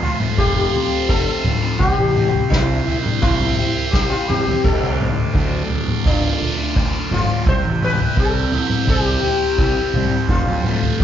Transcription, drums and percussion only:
0.03 floor tom medium
0.20 mid tom medium
0.38 kick loud
0.38 floor tom medium
0.73 floor tom medium
1.09 kick loud
1.44 floor tom medium
1.44 mid tom medium
1.80 kick loud
1.80 floor tom medium
2.16 mid tom medium
2.34 floor tom medium
2.52 kick medium
2.52 snare medium
2.88 floor tom medium
3.06 mid tom medium
3.23 kick loud
3.23 floor tom medium
3.41 mid tom medium
3.58 floor tom medium
3.93 kick loud
3.93 snare medium
4.29 mid tom medium
4.47 floor tom medium
4.64 kick loud
4.64 floor tom medium
4.64 crash medium
5.01 mid tom medium
5.17 floor tom medium
5.35 kick loud
5.70 floor tom medium
5.88 mid tom medium
6.06 kick loud
6.06 floor tom medium
6.42 floor tom medium
6.76 kick loud
7.11 floor tom medium
7.11 mid tom medium
7.47 kick loud
7.47 floor tom medium
7.82 mid tom medium
8.00 floor tom medium
8.17 kick medium
8.52 floor tom medium
8.70 mid tom medium
8.87 kick loud
8.87 floor tom medium
9.23 floor tom medium
9.59 kick loud
9.94 floor tom medium
9.94 mid tom medium
10.29 kick loud
10.29 floor tom medium
10.64 mid tom medium
10.82 floor tom medium
11.00 kick medium

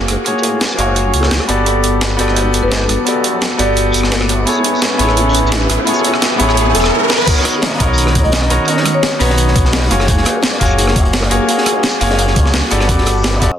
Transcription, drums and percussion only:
0.08 cross-stick soft
0.08 closed hi-hat medium
0.26 closed hi-hat medium
0.43 closed hi-hat medium
0.61 snare loud
0.61 closed hi-hat medium
0.79 closed hi-hat medium
0.96 closed hi-hat medium
1.14 closed hi-hat medium
1.23 cross-stick soft
1.23 snare soft
1.31 snare loud
1.31 closed hi-hat medium
1.40 cross-stick soft
1.49 closed hi-hat medium
1.66 closed hi-hat medium
1.84 closed hi-hat medium
2.01 snare loud
2.01 closed hi-hat medium
2.19 closed hi-hat medium
2.28 cross-stick soft
2.36 closed hi-hat medium
2.54 closed hi-hat medium
2.72 snare loud
2.72 closed hi-hat medium
2.89 cross-stick soft
2.89 closed hi-hat medium
3.07 closed hi-hat medium
3.24 closed hi-hat medium
3.42 snare loud
3.42 closed hi-hat medium
3.59 closed hi-hat medium
3.77 closed hi-hat medium
3.94 closed hi-hat medium
4.03 cross-stick soft
4.03 snare soft
4.12 snare loud
4.12 closed hi-hat medium
4.21 cross-stick soft
4.29 closed hi-hat medium
4.47 closed hi-hat medium
4.64 closed hi-hat loud
4.82 snare loud
4.82 closed hi-hat medium
4.99 closed hi-hat medium
5.09 cross-stick soft
5.17 closed hi-hat medium
5.35 closed hi-hat medium
5.52 snare loud
5.52 closed hi-hat medium
5.70 cross-stick soft
5.70 closed hi-hat loud
5.87 closed hi-hat medium
6.04 closed hi-hat loud
6.14 cross-stick medium
6.22 snare loud
6.22 closed hi-hat medium
6.40 closed hi-hat medium
6.49 cross-stick soft
6.57 closed hi-hat medium
6.75 closed hi-hat loud
6.84 cross-stick soft
6.84 snare soft
7.10 snare medium
7.27 kick loud
7.27 closed hi-hat medium
7.27 crash loud
7.37 snare soft
7.45 cross-stick medium
7.45 closed hi-hat medium
7.45 closed hi-hat loud
7.62 snare loud
7.62 closed hi-hat medium
7.73 snare soft
7.80 kick medium
7.80 closed hi-hat loud
7.80 closed hi-hat medium
7.98 closed hi-hat medium
7.98 closed hi-hat loud
8.07 cross-stick soft
8.07 snare soft
8.15 kick loud
8.15 closed hi-hat medium
8.25 closed hi-hat soft
8.32 snare loud
8.32 closed hi-hat medium
8.42 cross-stick soft
8.42 snare medium
8.50 closed hi-hat medium
8.68 closed hi-hat medium
8.77 snare soft
8.85 cross-stick medium
8.85 closed hi-hat medium
9.03 snare loud
9.03 closed hi-hat loud
9.03 closed hi-hat medium
9.20 snare soft
9.20 closed hi-hat medium
9.20 open hi-hat medium
9.30 snare medium
9.37 closed hi-hat medium
9.48 snare soft
9.56 kick loud
9.56 closed hi-hat medium
9.65 snare soft
9.73 snare loud
9.73 closed hi-hat medium
9.73 open hi-hat medium
9.82 snare soft
9.91 cross-stick soft
9.91 closed hi-hat medium
10.00 cross-stick soft
10.00 snare soft
10.08 kick loud
10.08 closed hi-hat loud
10.08 closed hi-hat medium
10.17 snare soft
10.25 cross-stick medium
10.25 closed hi-hat medium
10.43 snare loud
10.43 closed hi-hat medium
10.52 snare soft
10.61 kick medium
10.61 closed hi-hat medium
10.79 closed hi-hat medium
10.87 cross-stick soft
10.87 snare soft
10.96 kick loud
10.96 closed hi-hat medium
11.05 closed hi-hat soft
11.13 snare loud
11.13 closed hi-hat medium
11.22 cross-stick soft
11.22 snare medium
11.31 closed hi-hat medium
11.49 closed hi-hat medium
11.58 snare medium
11.66 cross-stick medium
11.66 closed hi-hat medium
11.83 snare loud
11.83 closed hi-hat loud
11.83 closed hi-hat medium
12.01 snare soft
12.01 closed hi-hat medium
12.01 open hi-hat medium
12.10 snare medium
12.19 closed hi-hat loud
12.19 closed hi-hat medium
12.27 snare soft
12.36 kick loud
12.36 closed hi-hat medium
12.45 snare soft
12.54 snare loud
12.54 closed hi-hat medium
12.54 open hi-hat medium
12.62 snare soft
12.71 cross-stick soft
12.71 closed hi-hat medium
12.80 cross-stick soft
12.80 snare soft
12.89 kick loud
12.89 closed hi-hat medium
12.98 snare soft
13.06 cross-stick medium
13.06 closed hi-hat medium
13.24 snare loud
13.24 closed hi-hat medium
13.33 snare soft
13.42 kick medium
13.42 closed hi-hat medium

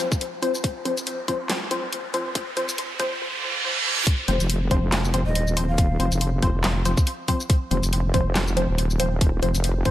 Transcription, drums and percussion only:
0.12 kick loud
0.12 shaker medium
0.21 closed hi-hat medium
0.43 closed hi-hat medium
0.55 shaker medium
0.64 kick loud
0.64 closed hi-hat medium
0.85 closed hi-hat medium
0.97 closed hi-hat soft
0.97 shaker medium
1.07 closed hi-hat medium
1.28 kick medium
1.28 closed hi-hat medium
1.50 snare loud
1.50 clap medium
1.50 closed hi-hat medium
1.71 closed hi-hat medium
1.93 closed hi-hat medium
2.14 closed hi-hat medium
2.35 kick loud
2.35 closed hi-hat medium
2.57 closed hi-hat medium
2.69 closed hi-hat soft
2.69 shaker medium
2.78 closed hi-hat medium
3.00 kick medium
3.00 closed hi-hat medium
4.07 kick loud
4.07 closed hi-hat medium
4.28 closed hi-hat medium
4.40 closed hi-hat soft
4.40 shaker medium
4.50 closed hi-hat medium
4.71 kick medium
4.71 closed hi-hat medium
4.92 snare loud
4.92 clap loud
4.92 closed hi-hat medium
5.05 shaker medium
5.14 closed hi-hat medium
5.35 closed hi-hat medium
5.47 shaker medium
5.57 open hi-hat medium
5.78 kick loud
5.78 closed hi-hat medium
6.00 closed hi-hat medium
6.12 closed hi-hat soft
6.12 shaker medium
6.21 closed hi-hat medium
6.42 kick medium
6.42 closed hi-hat medium
6.64 snare loud
6.64 clap loud
6.64 closed hi-hat medium
6.85 closed hi-hat medium
6.85 shaker medium
6.97 kick loud
6.97 shaker medium
7.07 closed hi-hat medium
7.28 kick medium
7.28 open hi-hat medium
7.40 shaker medium
7.50 kick loud
7.50 closed hi-hat medium
7.71 closed hi-hat medium
7.83 closed hi-hat soft
7.83 shaker medium
7.93 closed hi-hat medium
8.14 kick medium
8.14 closed hi-hat medium
8.35 snare loud
8.35 clap medium
8.35 closed hi-hat medium
8.48 shaker medium
8.57 closed hi-hat medium
8.78 closed hi-hat medium
8.90 shaker medium
9.00 open hi-hat medium
9.21 kick loud
9.21 closed hi-hat medium
9.43 closed hi-hat medium
9.55 closed hi-hat soft
9.55 shaker medium
9.64 closed hi-hat medium
9.85 kick medium
9.85 closed hi-hat soft

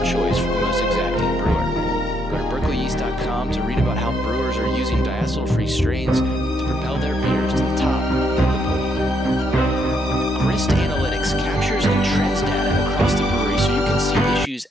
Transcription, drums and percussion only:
0.31 taiko medium
1.46 taiko medium
2.62 taiko medium
3.77 taiko medium
4.93 taiko medium
5.22 taiko mid medium
5.50 taiko low-mid medium
5.79 taiko low medium
6.08 taiko loud
6.37 taiko low soft
8.10 taiko low medium
8.38 taiko loud
8.67 taiko low medium
10.40 taiko low soft
10.69 taiko loud
10.98 taiko low medium
12.71 taiko low medium
13.00 taiko loud
13.29 taiko low medium

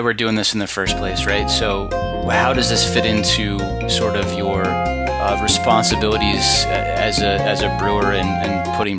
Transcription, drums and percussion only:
1.29 claves medium
1.71 claves soft
2.55 claves medium
3.18 claves medium
3.81 claves medium
4.23 high bongo medium
4.65 high bongo medium
4.65 claves medium
4.86 high bongo soft
5.07 high bongo medium
5.07 claves medium
5.28 high bongo soft
5.49 high bongo soft
5.49 low bongo medium
5.91 high bongo medium
5.91 claves medium
6.33 high bongo medium
6.54 high bongo soft
6.54 claves medium
6.75 high bongo medium
6.96 high bongo soft
7.17 high bongo soft
7.17 low bongo medium
7.17 claves medium
7.59 high bongo medium
8.02 high bongo medium
8.02 claves medium
8.23 high bongo soft
8.44 high bongo medium
8.44 claves medium
8.66 high bongo soft

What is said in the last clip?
we're doing this in the first place, right? So, how does this fit into sort of your uh, responsibilities uh, as a as a brewer and, and putting